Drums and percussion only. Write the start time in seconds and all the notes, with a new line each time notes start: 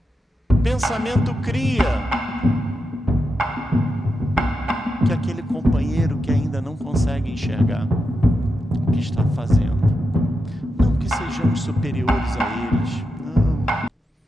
0.50 taiko, taiko low-mid, taiko mid, taiko high
0.83 taiko rim
0.99 taiko high
1.15 taiko low-mid, taiko mid, taiko high
1.48 taiko low-mid, taiko mid
1.63 taiko low-mid, taiko mid, taiko high
1.79 taiko rim, taiko, taiko high
2.11 taiko rim, taiko high
2.29 taiko high
2.44 taiko low-mid, taiko mid, taiko high
2.93 taiko high
3.07 taiko, taiko low-mid, taiko mid, taiko high
3.40 taiko rim
3.57 taiko high
3.72 taiko low-mid, taiko mid, taiko high
4.04 taiko low-mid, taiko mid
4.21 taiko low-mid, taiko mid, taiko high
4.37 taiko rim, taiko, taiko high
4.69 taiko rim, taiko high
4.70 taiko rim
4.86 taiko high
5.01 taiko low-mid, taiko mid, taiko high
5.50 taiko high
5.65 taiko, taiko low-mid, taiko mid, taiko high
5.97 taiko low-mid, taiko mid
6.15 taiko high
6.29 taiko low-mid, taiko mid, taiko high
6.80 taiko high
6.94 taiko, taiko low-mid, taiko mid, taiko high
7.28 taiko high
7.43 taiko low-mid, taiko mid, taiko high
7.59 taiko low-mid, taiko mid, taiko high
7.91 taiko low-mid, taiko mid
8.09 taiko high
8.23 taiko, taiko low-mid, taiko mid, taiko high
8.71 taiko low-mid, taiko mid, taiko high
8.87 taiko low-mid, taiko mid, taiko high
9.19 taiko low-mid, taiko mid
9.50 taiko, taiko low-mid, taiko mid, taiko high
9.83 taiko low-mid, taiko mid, taiko high
10.00 taiko high
10.14 taiko low-mid, taiko mid, taiko high
10.64 taiko high
10.79 taiko, taiko low-mid, taiko mid, taiko high
11.11 taiko rim
11.28 taiko high
11.44 taiko low-mid, taiko mid, taiko high
11.76 taiko low-mid, taiko mid
11.92 taiko low-mid, taiko mid, taiko high
12.08 taiko rim, taiko, taiko high
12.40 taiko rim, taiko high
12.56 taiko high
12.72 taiko low-mid, taiko mid, taiko high
13.20 taiko high
13.36 taiko, taiko low-mid, taiko mid, taiko high
13.68 taiko rim
13.84 taiko high